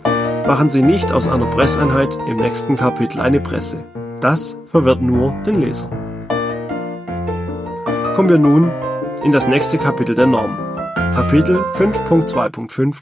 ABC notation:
X:1
M:2/4
L:1/16
Q:1/4=77
K:Bb
V:1 name="Grand piano"
[Dd] [Ee] [Ff]2 [Ff] [Aa]2 [Bb] | [dd'] [cc']2 [Bb] [Aa]2 [Gg]2 | [Ff]8- | [Ff]4 z4 |
[Dd] [Ee] [Ff]2 [Ff] [Aa]2 [Bb] | [dd'] [ee']2 [dd']2 [cc']2 [Bb] | [Gg] [Aa] [Bb]2 [Bb] [dd']2 [=e=e'] | [ff'] [ee']2 [cc']2 [Aa]2 [cc'] |]
V:2 name="Grand piano" clef=bass
B,,2 [D,B,]2 F,,2 [=E,,,=E,,]2 | E,,2 [E,B,]2 B,,2 [E,B,]2 | F,,2 [D,B,]2 B,,2 [D,B,]2 | F,,2 [G,,,G,,]2 [B,,,B,,]2 [A,,,A,,]2 |
B,,2 [F,B,D]2 F,,2 [F,B,D]2 | [B,,D]2 [D,F]2 [C,E]2 [D,F]2 | C,2 [=E,G,C]2 G,,2 [E,G,C]2 | F,,2 [F,A,C]2 C,,2 [F,A,C]2 |]